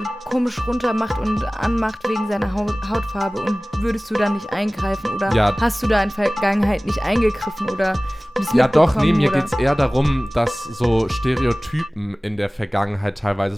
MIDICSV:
0, 0, Header, 1, 2, 480
1, 0, Start_track
1, 0, Tempo, 526316
1, 1485, Time_signature, 4, 2, 24, 8
1, 10851, End_track
2, 0, Start_track
2, 0, Title_t, "Drums"
2, 43, Note_on_c, 9, 82, 67
2, 47, Note_on_c, 9, 77, 76
2, 134, Note_off_c, 9, 82, 0
2, 138, Note_off_c, 9, 77, 0
2, 189, Note_on_c, 9, 82, 51
2, 280, Note_off_c, 9, 82, 0
2, 282, Note_on_c, 9, 82, 51
2, 285, Note_on_c, 9, 37, 90
2, 373, Note_off_c, 9, 82, 0
2, 376, Note_off_c, 9, 37, 0
2, 427, Note_on_c, 9, 82, 56
2, 518, Note_off_c, 9, 82, 0
2, 521, Note_on_c, 9, 67, 76
2, 524, Note_on_c, 9, 82, 68
2, 525, Note_on_c, 9, 36, 94
2, 613, Note_off_c, 9, 67, 0
2, 615, Note_off_c, 9, 82, 0
2, 616, Note_off_c, 9, 36, 0
2, 662, Note_on_c, 9, 82, 52
2, 753, Note_off_c, 9, 82, 0
2, 766, Note_on_c, 9, 37, 86
2, 767, Note_on_c, 9, 67, 78
2, 767, Note_on_c, 9, 82, 44
2, 857, Note_off_c, 9, 37, 0
2, 858, Note_off_c, 9, 82, 0
2, 859, Note_off_c, 9, 67, 0
2, 893, Note_on_c, 9, 82, 47
2, 985, Note_off_c, 9, 82, 0
2, 1001, Note_on_c, 9, 82, 75
2, 1004, Note_on_c, 9, 36, 90
2, 1006, Note_on_c, 9, 37, 92
2, 1008, Note_on_c, 9, 77, 78
2, 1092, Note_off_c, 9, 82, 0
2, 1095, Note_off_c, 9, 36, 0
2, 1097, Note_off_c, 9, 37, 0
2, 1099, Note_off_c, 9, 77, 0
2, 1141, Note_on_c, 9, 82, 52
2, 1154, Note_on_c, 9, 67, 67
2, 1232, Note_off_c, 9, 82, 0
2, 1245, Note_off_c, 9, 67, 0
2, 1246, Note_on_c, 9, 36, 95
2, 1255, Note_on_c, 9, 82, 57
2, 1337, Note_off_c, 9, 36, 0
2, 1346, Note_off_c, 9, 82, 0
2, 1391, Note_on_c, 9, 82, 50
2, 1483, Note_off_c, 9, 82, 0
2, 1483, Note_on_c, 9, 67, 65
2, 1485, Note_on_c, 9, 36, 106
2, 1487, Note_on_c, 9, 82, 70
2, 1574, Note_off_c, 9, 67, 0
2, 1576, Note_off_c, 9, 36, 0
2, 1578, Note_off_c, 9, 82, 0
2, 1620, Note_on_c, 9, 82, 50
2, 1712, Note_off_c, 9, 82, 0
2, 1722, Note_on_c, 9, 82, 54
2, 1813, Note_off_c, 9, 82, 0
2, 1863, Note_on_c, 9, 82, 46
2, 1865, Note_on_c, 9, 37, 105
2, 1873, Note_on_c, 9, 67, 78
2, 1954, Note_off_c, 9, 82, 0
2, 1956, Note_off_c, 9, 37, 0
2, 1963, Note_on_c, 9, 82, 67
2, 1964, Note_off_c, 9, 67, 0
2, 1967, Note_on_c, 9, 77, 73
2, 2054, Note_off_c, 9, 82, 0
2, 2058, Note_off_c, 9, 77, 0
2, 2109, Note_on_c, 9, 82, 48
2, 2201, Note_off_c, 9, 82, 0
2, 2204, Note_on_c, 9, 36, 98
2, 2205, Note_on_c, 9, 37, 97
2, 2296, Note_off_c, 9, 36, 0
2, 2296, Note_off_c, 9, 37, 0
2, 2347, Note_on_c, 9, 82, 57
2, 2439, Note_off_c, 9, 82, 0
2, 2442, Note_on_c, 9, 67, 72
2, 2444, Note_on_c, 9, 82, 68
2, 2445, Note_on_c, 9, 36, 95
2, 2533, Note_off_c, 9, 67, 0
2, 2536, Note_off_c, 9, 36, 0
2, 2536, Note_off_c, 9, 82, 0
2, 2582, Note_on_c, 9, 82, 51
2, 2674, Note_off_c, 9, 82, 0
2, 2685, Note_on_c, 9, 36, 95
2, 2686, Note_on_c, 9, 37, 84
2, 2687, Note_on_c, 9, 67, 77
2, 2687, Note_on_c, 9, 82, 44
2, 2776, Note_off_c, 9, 36, 0
2, 2777, Note_off_c, 9, 37, 0
2, 2778, Note_off_c, 9, 82, 0
2, 2779, Note_off_c, 9, 67, 0
2, 2814, Note_on_c, 9, 82, 46
2, 2905, Note_off_c, 9, 82, 0
2, 2921, Note_on_c, 9, 82, 71
2, 2928, Note_on_c, 9, 77, 81
2, 3012, Note_off_c, 9, 82, 0
2, 3019, Note_off_c, 9, 77, 0
2, 3062, Note_on_c, 9, 82, 51
2, 3074, Note_on_c, 9, 67, 66
2, 3153, Note_off_c, 9, 82, 0
2, 3165, Note_off_c, 9, 67, 0
2, 3165, Note_on_c, 9, 37, 97
2, 3175, Note_on_c, 9, 82, 56
2, 3257, Note_off_c, 9, 37, 0
2, 3266, Note_off_c, 9, 82, 0
2, 3312, Note_on_c, 9, 82, 50
2, 3402, Note_on_c, 9, 67, 69
2, 3403, Note_off_c, 9, 82, 0
2, 3405, Note_on_c, 9, 36, 107
2, 3407, Note_on_c, 9, 82, 67
2, 3493, Note_off_c, 9, 67, 0
2, 3497, Note_off_c, 9, 36, 0
2, 3499, Note_off_c, 9, 82, 0
2, 3541, Note_on_c, 9, 82, 51
2, 3632, Note_off_c, 9, 82, 0
2, 3642, Note_on_c, 9, 82, 53
2, 3733, Note_off_c, 9, 82, 0
2, 3783, Note_on_c, 9, 82, 44
2, 3786, Note_on_c, 9, 37, 112
2, 3792, Note_on_c, 9, 67, 78
2, 3874, Note_off_c, 9, 82, 0
2, 3877, Note_off_c, 9, 37, 0
2, 3883, Note_off_c, 9, 67, 0
2, 3883, Note_on_c, 9, 82, 67
2, 3887, Note_on_c, 9, 77, 73
2, 3974, Note_off_c, 9, 82, 0
2, 3978, Note_off_c, 9, 77, 0
2, 4031, Note_on_c, 9, 82, 52
2, 4122, Note_off_c, 9, 82, 0
2, 4126, Note_on_c, 9, 37, 94
2, 4217, Note_off_c, 9, 37, 0
2, 4268, Note_on_c, 9, 82, 56
2, 4359, Note_off_c, 9, 82, 0
2, 4361, Note_on_c, 9, 67, 72
2, 4364, Note_on_c, 9, 82, 68
2, 4365, Note_on_c, 9, 36, 93
2, 4453, Note_off_c, 9, 67, 0
2, 4456, Note_off_c, 9, 36, 0
2, 4456, Note_off_c, 9, 82, 0
2, 4503, Note_on_c, 9, 82, 54
2, 4594, Note_off_c, 9, 82, 0
2, 4606, Note_on_c, 9, 37, 82
2, 4607, Note_on_c, 9, 67, 78
2, 4607, Note_on_c, 9, 82, 46
2, 4697, Note_off_c, 9, 37, 0
2, 4698, Note_off_c, 9, 67, 0
2, 4698, Note_off_c, 9, 82, 0
2, 4734, Note_on_c, 9, 82, 48
2, 4825, Note_off_c, 9, 82, 0
2, 4841, Note_on_c, 9, 82, 73
2, 4844, Note_on_c, 9, 36, 99
2, 4846, Note_on_c, 9, 37, 90
2, 4848, Note_on_c, 9, 77, 77
2, 4932, Note_off_c, 9, 82, 0
2, 4935, Note_off_c, 9, 36, 0
2, 4937, Note_off_c, 9, 37, 0
2, 4940, Note_off_c, 9, 77, 0
2, 4981, Note_on_c, 9, 82, 55
2, 4994, Note_on_c, 9, 67, 68
2, 5072, Note_off_c, 9, 82, 0
2, 5085, Note_off_c, 9, 67, 0
2, 5086, Note_on_c, 9, 36, 99
2, 5095, Note_on_c, 9, 82, 59
2, 5177, Note_off_c, 9, 36, 0
2, 5186, Note_off_c, 9, 82, 0
2, 5232, Note_on_c, 9, 82, 51
2, 5322, Note_on_c, 9, 67, 67
2, 5323, Note_off_c, 9, 82, 0
2, 5325, Note_on_c, 9, 36, 106
2, 5327, Note_on_c, 9, 82, 69
2, 5413, Note_off_c, 9, 67, 0
2, 5416, Note_off_c, 9, 36, 0
2, 5418, Note_off_c, 9, 82, 0
2, 5460, Note_on_c, 9, 82, 53
2, 5552, Note_off_c, 9, 82, 0
2, 5562, Note_on_c, 9, 82, 52
2, 5653, Note_off_c, 9, 82, 0
2, 5703, Note_on_c, 9, 82, 44
2, 5705, Note_on_c, 9, 37, 111
2, 5712, Note_on_c, 9, 67, 78
2, 5794, Note_off_c, 9, 82, 0
2, 5796, Note_off_c, 9, 37, 0
2, 5803, Note_off_c, 9, 67, 0
2, 5803, Note_on_c, 9, 82, 66
2, 5807, Note_on_c, 9, 77, 72
2, 5894, Note_off_c, 9, 82, 0
2, 5898, Note_off_c, 9, 77, 0
2, 5950, Note_on_c, 9, 82, 50
2, 6041, Note_off_c, 9, 82, 0
2, 6044, Note_on_c, 9, 36, 96
2, 6045, Note_on_c, 9, 37, 94
2, 6136, Note_off_c, 9, 36, 0
2, 6137, Note_off_c, 9, 37, 0
2, 6188, Note_on_c, 9, 82, 58
2, 6279, Note_off_c, 9, 82, 0
2, 6281, Note_on_c, 9, 67, 72
2, 6285, Note_on_c, 9, 36, 96
2, 6285, Note_on_c, 9, 82, 69
2, 6373, Note_off_c, 9, 67, 0
2, 6376, Note_off_c, 9, 36, 0
2, 6376, Note_off_c, 9, 82, 0
2, 6422, Note_on_c, 9, 82, 51
2, 6514, Note_off_c, 9, 82, 0
2, 6525, Note_on_c, 9, 36, 100
2, 6526, Note_on_c, 9, 37, 88
2, 6527, Note_on_c, 9, 67, 75
2, 6527, Note_on_c, 9, 82, 48
2, 6616, Note_off_c, 9, 36, 0
2, 6618, Note_off_c, 9, 37, 0
2, 6618, Note_off_c, 9, 67, 0
2, 6618, Note_off_c, 9, 82, 0
2, 6654, Note_on_c, 9, 82, 46
2, 6745, Note_off_c, 9, 82, 0
2, 6761, Note_on_c, 9, 82, 70
2, 6768, Note_on_c, 9, 77, 81
2, 6852, Note_off_c, 9, 82, 0
2, 6859, Note_off_c, 9, 77, 0
2, 6901, Note_on_c, 9, 82, 53
2, 6914, Note_on_c, 9, 67, 69
2, 6992, Note_off_c, 9, 82, 0
2, 7005, Note_off_c, 9, 67, 0
2, 7005, Note_on_c, 9, 37, 97
2, 7015, Note_on_c, 9, 82, 57
2, 7096, Note_off_c, 9, 37, 0
2, 7106, Note_off_c, 9, 82, 0
2, 7152, Note_on_c, 9, 82, 51
2, 7242, Note_on_c, 9, 67, 64
2, 7243, Note_off_c, 9, 82, 0
2, 7245, Note_on_c, 9, 36, 103
2, 7247, Note_on_c, 9, 82, 68
2, 7334, Note_off_c, 9, 67, 0
2, 7336, Note_off_c, 9, 36, 0
2, 7338, Note_off_c, 9, 82, 0
2, 7381, Note_on_c, 9, 82, 54
2, 7472, Note_off_c, 9, 82, 0
2, 7482, Note_on_c, 9, 82, 53
2, 7573, Note_off_c, 9, 82, 0
2, 7623, Note_on_c, 9, 82, 45
2, 7625, Note_on_c, 9, 37, 116
2, 7632, Note_on_c, 9, 67, 77
2, 7714, Note_off_c, 9, 82, 0
2, 7716, Note_off_c, 9, 37, 0
2, 7723, Note_off_c, 9, 67, 0
2, 7723, Note_on_c, 9, 82, 70
2, 7726, Note_on_c, 9, 77, 74
2, 7814, Note_off_c, 9, 82, 0
2, 7818, Note_off_c, 9, 77, 0
2, 7870, Note_on_c, 9, 82, 50
2, 7961, Note_off_c, 9, 82, 0
2, 7963, Note_on_c, 9, 82, 53
2, 7965, Note_on_c, 9, 37, 96
2, 8054, Note_off_c, 9, 82, 0
2, 8057, Note_off_c, 9, 37, 0
2, 8107, Note_on_c, 9, 82, 58
2, 8199, Note_off_c, 9, 82, 0
2, 8202, Note_on_c, 9, 67, 74
2, 8204, Note_on_c, 9, 82, 67
2, 8205, Note_on_c, 9, 36, 94
2, 8293, Note_off_c, 9, 67, 0
2, 8295, Note_off_c, 9, 82, 0
2, 8296, Note_off_c, 9, 36, 0
2, 8342, Note_on_c, 9, 82, 55
2, 8434, Note_off_c, 9, 82, 0
2, 8446, Note_on_c, 9, 37, 85
2, 8447, Note_on_c, 9, 82, 45
2, 8448, Note_on_c, 9, 67, 78
2, 8537, Note_off_c, 9, 37, 0
2, 8538, Note_off_c, 9, 82, 0
2, 8539, Note_off_c, 9, 67, 0
2, 8574, Note_on_c, 9, 82, 47
2, 8665, Note_off_c, 9, 82, 0
2, 8681, Note_on_c, 9, 82, 75
2, 8684, Note_on_c, 9, 36, 92
2, 8686, Note_on_c, 9, 37, 98
2, 8688, Note_on_c, 9, 77, 82
2, 8773, Note_off_c, 9, 82, 0
2, 8775, Note_off_c, 9, 36, 0
2, 8777, Note_off_c, 9, 37, 0
2, 8780, Note_off_c, 9, 77, 0
2, 8821, Note_on_c, 9, 82, 52
2, 8834, Note_on_c, 9, 67, 65
2, 8913, Note_off_c, 9, 82, 0
2, 8925, Note_off_c, 9, 67, 0
2, 8926, Note_on_c, 9, 36, 96
2, 8935, Note_on_c, 9, 82, 57
2, 9017, Note_off_c, 9, 36, 0
2, 9026, Note_off_c, 9, 82, 0
2, 9072, Note_on_c, 9, 82, 51
2, 9163, Note_off_c, 9, 82, 0
2, 9163, Note_on_c, 9, 67, 67
2, 9165, Note_on_c, 9, 36, 104
2, 9167, Note_on_c, 9, 82, 70
2, 9254, Note_off_c, 9, 67, 0
2, 9257, Note_off_c, 9, 36, 0
2, 9259, Note_off_c, 9, 82, 0
2, 9402, Note_on_c, 9, 82, 53
2, 9493, Note_off_c, 9, 82, 0
2, 9543, Note_on_c, 9, 82, 63
2, 9545, Note_on_c, 9, 37, 107
2, 9553, Note_on_c, 9, 67, 77
2, 9634, Note_off_c, 9, 82, 0
2, 9637, Note_off_c, 9, 37, 0
2, 9643, Note_on_c, 9, 82, 68
2, 9644, Note_off_c, 9, 67, 0
2, 9734, Note_off_c, 9, 82, 0
2, 9883, Note_on_c, 9, 82, 53
2, 9885, Note_on_c, 9, 36, 95
2, 9886, Note_on_c, 9, 37, 92
2, 9974, Note_off_c, 9, 82, 0
2, 9976, Note_off_c, 9, 36, 0
2, 9977, Note_off_c, 9, 37, 0
2, 10028, Note_on_c, 9, 82, 77
2, 10119, Note_off_c, 9, 82, 0
2, 10122, Note_on_c, 9, 67, 77
2, 10125, Note_on_c, 9, 36, 96
2, 10125, Note_on_c, 9, 82, 72
2, 10213, Note_off_c, 9, 67, 0
2, 10216, Note_off_c, 9, 36, 0
2, 10216, Note_off_c, 9, 82, 0
2, 10365, Note_on_c, 9, 36, 95
2, 10367, Note_on_c, 9, 37, 85
2, 10367, Note_on_c, 9, 82, 48
2, 10368, Note_on_c, 9, 67, 80
2, 10456, Note_off_c, 9, 36, 0
2, 10458, Note_off_c, 9, 37, 0
2, 10458, Note_off_c, 9, 82, 0
2, 10459, Note_off_c, 9, 67, 0
2, 10494, Note_on_c, 9, 82, 68
2, 10585, Note_off_c, 9, 82, 0
2, 10602, Note_on_c, 9, 82, 73
2, 10693, Note_off_c, 9, 82, 0
2, 10754, Note_on_c, 9, 67, 69
2, 10845, Note_off_c, 9, 67, 0
2, 10851, End_track
0, 0, End_of_file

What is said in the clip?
komisch runtermacht und anmacht wegen seiner Hau Hautfarbe und würdest du dann nicht eingreifen oder Ja. hast du da in Vergangenheit nicht eingegriffen oder Ja, doch, nee, mir geht es eher darum, dass so Stereotypen in der Vergangenheit teilweise